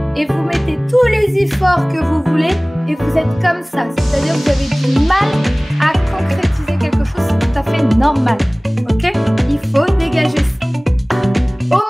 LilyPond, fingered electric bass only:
\new Staff \with { instrumentName = "Fingered electric bass" } { \clef bass \time 4/4 \key a \mixolydian \tempo 4 = 122 cis,8 cis8 cis,8 cis8 cis,8 cis16 cis16 cis,8 cis8 | e,8 e8 e,8 e8 a,,8 a,16 a,16 r4 | d,8 d8 d,8 d8 d,8 d16 d16 d,8 d8 | fis,,8 fis,8 fis,,8 fis,8 fis,,8 fis,16 fis,16 fis,,8 a,8~ |
a,8 a,8 a,,8 a,8 a,,8 a,16 a,16 a,,8 a,8 | b,,8 b,8 b,,8 b,8 b,,8 b,16 b,16 b,,8 b,8 | }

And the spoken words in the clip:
Et vous mettez tous les efforts que vous voulez et vous êtes comme ça. C'est-à-dire vous avez du mal à concrétiser quelque chose. C'est tout à fait normal. OK? Il faut dégager ça. Au